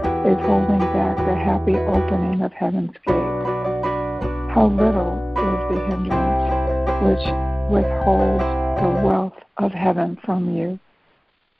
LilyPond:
<<
  \new Staff \with { instrumentName = "Reed electric piano" } { \time 4/4 \key b \phrygian \tempo 4 = 79 << { r1 | r1 | r2 r8 g''16 fis''16 e''8 d''8 | } \\ { <e' g' b' fis''>2. r4 | <d' fis' b' fis''>2~ <d' fis' b' fis''>8 <d' fis' b' fis''>4. | <e' g' c'' g''>1 | } >> }
  \new Staff \with { instrumentName = "Ukulele" } { \time 4/4 \key b \phrygian <e' fis' g' b'>8 <e' fis' g' b'>8 <e' fis' g' b'>8 <e' fis' g' b'>8. <e' fis' b'>16 <e' fis' g' b'>8 r4 | <d' fis' b' d''>8 <d' fis' b' d''>16 <d' fis' d''>16 <d' fis' b' d''>8 <d' fis' b' d''>8. <d' fis' d''>8. <d' fis' b' d''>8 <d' fis' b' d''>16 <d' fis' d''>16 | <c' e' g' c''>8 <c' e' g' c''>16 <c' e' c''>16 <c' e' g' c''>16 <c' e' c''>16 <c' e' g' c''>8. <c' e' c''>8 <c' e' c''>16 <c' e' g' c''>8 <c' e' g' c''>16 <c' e' c''>16 | }
  \new Staff \with { instrumentName = "Upright bass" } { \clef bass \time 4/4 \key b \phrygian e,4. e,4 e,8 r4 | b,,4. b,,2~ b,,8 | c,4. c,4 c,4 c,8 | }
>>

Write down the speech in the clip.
is holding back the happy opening of heaven's gate. How little is the hindrance which withholds the wealth of heaven from you.